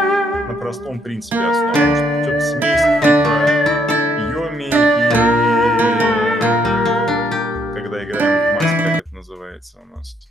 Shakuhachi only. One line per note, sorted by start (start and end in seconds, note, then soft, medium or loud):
0.00 0.87 G4 loud
1.32 1.73 A#4 medium
1.76 2.57 D5 medium
2.60 3.04 E5 loud
3.03 4.28 D5 loud
4.71 4.76 E5 loud
4.75 5.15 D5 loud
5.13 5.98 A#4 loud
5.96 6.43 A4 medium
6.42 7.73 A#4 medium
8.19 8.59 D5 medium
8.63 8.99 E5 medium